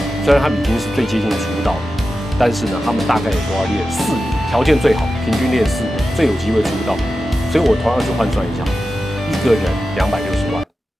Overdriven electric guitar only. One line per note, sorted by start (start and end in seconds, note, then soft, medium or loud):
0.00 0.64 G2 medium
0.00 0.64 D3 medium
0.00 0.68 G3 medium
0.65 1.63 G2 medium
0.65 1.64 D3 loud
0.65 1.64 G3 loud
1.64 3.31 G2 medium
1.64 3.31 D3 medium
1.64 3.35 G3 medium
3.32 4.35 E2 loud
3.32 4.31 B2 medium
3.32 4.31 E3 medium
4.32 5.97 E2 medium
4.32 5.98 B2 medium
4.32 5.97 E3 medium
5.98 6.97 E2 loud
5.98 6.97 B2 medium
5.98 6.97 E3 loud
6.98 8.65 E2 medium
6.98 8.65 B2 medium
6.98 8.64 E3 loud
8.66 9.64 G2 medium
8.66 9.65 D3 loud
8.66 9.64 G3 loud
9.66 10.63 G2 medium
9.66 10.63 D3 medium
9.66 10.63 G3 loud